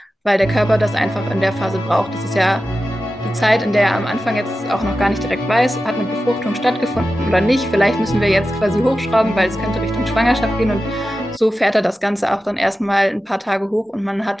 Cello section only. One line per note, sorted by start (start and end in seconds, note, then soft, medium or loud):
0.43 0.92 A2 soft
0.98 1.47 A2 soft
1.54 2.03 A2 soft
2.09 2.57 A2 soft
2.62 3.11 A#2 soft
3.17 3.65 A#2 soft
3.71 4.19 A#2 soft
4.25 4.73 A#2 soft
4.79 5.27 B2 soft
5.33 5.82 B2 soft
5.87 6.36 B2 soft
6.41 6.90 B2 soft
6.97 7.46 E2 medium
7.52 8.01 E2 medium
8.08 8.57 E2 soft
8.64 9.14 E2 soft
9.20 9.37 F#3 medium
9.38 9.57 G#3 soft
9.56 9.75 A3 soft
9.75 10.11 E4 medium
10.11 10.30 D4 medium
10.31 10.67 C#4 medium
10.67 10.74 B3 medium
10.85 11.21 C#4 medium
11.21 11.37 B3 medium